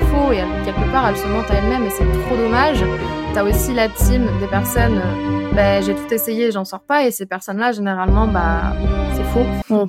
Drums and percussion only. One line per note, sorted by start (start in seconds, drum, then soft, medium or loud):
0.02 taiko medium
0.77 taiko medium
1.51 taiko medium
2.01 taiko medium
2.76 taiko medium
3.50 taiko medium
4.01 taiko medium
4.76 taiko medium
5.52 taiko medium
8.08 taiko medium
8.84 taiko medium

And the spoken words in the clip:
faux et quelque part elles se mentent à elles-mêmes et c'est trop dommage. T'as aussi la team des personnes, bah j'ai tout essayé, j'en sors pas et ces personnes-là généralement bah c'est faux. Mmh.